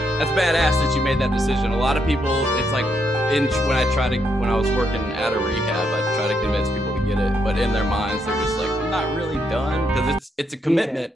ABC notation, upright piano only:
X:1
M:4/4
L:1/8
Q:1/4=164
K:Gm
V:1 name="Upright piano"
[Eee'] [Ggg']2 [Eee']2 [Ccc']2 [Ggg'] | [G,Gg]2 [B,Bb]2 [Ccc'] [^F,^Fa]2 [Eee']- | [Eee'] [Ggg']2 [Eee']2 [Ccc']2 [Ggg'] | [G,Gg]2 [B,Bb]2 [Ccc'] [^F,^Fa]2 [Eee']- |
[Eee'] [Ggg']2 [Eee']2 [Ccc']2 [Ggg'] | [G,Gg]2 [B,Bb]2 [Ccc'] [A,Aa]2 [Eee']- | [Eee'] [Ggg']2 [Eee']2 [Ccc']2 [Ggg'] |]